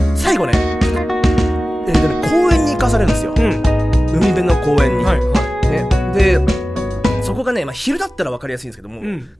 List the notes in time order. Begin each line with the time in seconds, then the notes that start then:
Already playing: D2 G#3 C#4 F4 G#4 C#5 D#5
0.27 F4
0.52 D#2 A#3 D#4 F#4 D#5, kick, snare, crash
0.81 D#2 A#3 D#4 F#4 D#5, kick, snare
0.96 F4
1.10 F#4
1.23 D#2 A#3 D#4 F#4, kick, snare
1.37 D#2 A#3 D#4 F#4, kick, snare
1.94 D#2 A#3 D#4 F#4 D#5, kick, snare, crash
2.23 G#4
2.50 G#1 G#2 B3 F4 G#4 D#5, kick, closed hi-hat
2.79 G#1 B3 G#4 D#5, closed hi-hat
2.94 closed hi-hat
3.07 B3 D#4 G#4 D#5, snare
3.22 closed hi-hat
3.35 G#1 B3 G#4 D#5, kick, closed hi-hat
3.51 snare, closed hi-hat
3.63 G#1 B3 G#4 D#5, kick, closed hi-hat
3.67 D#4
3.79 closed hi-hat
3.92 B1 B3 G#4 D#5, kick, closed hi-hat
4.08 closed hi-hat
4.21 D#2 B3 F#4 G#4 D#5, snare
4.49 A#1 B3 G#4 F#5, kick, closed hi-hat
4.64 closed hi-hat
4.77 B1 B2 B3 F#4 B4 C#5, kick, closed hi-hat
5.05 B1 B3 F#4 C#5, closed hi-hat
5.21 closed hi-hat
5.33 B3 F#4 G#4 C#5, snare
5.62 B1 B3 F#4 D#5, kick, closed hi-hat
5.77 closed hi-hat
5.90 B1 B3 F#4 C#5, kick, closed hi-hat
6.18 C#2 B3 F#4 C#5, kick, closed hi-hat
6.34 closed hi-hat
6.46 F2 B3 F#4 C#5, snare
6.75 G1 B3 F#4 C#5, closed hi-hat
6.91 closed hi-hat
7.04 G#1 B3 G#4 B4 D#5, snare, floor tom, china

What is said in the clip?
最後ねちょっとえーとね公園に行かされるんですよ、うん。海辺の公園に、はいはい。ね。でそこがね、まあ、昼だったら分かりやすいんですけども、ん。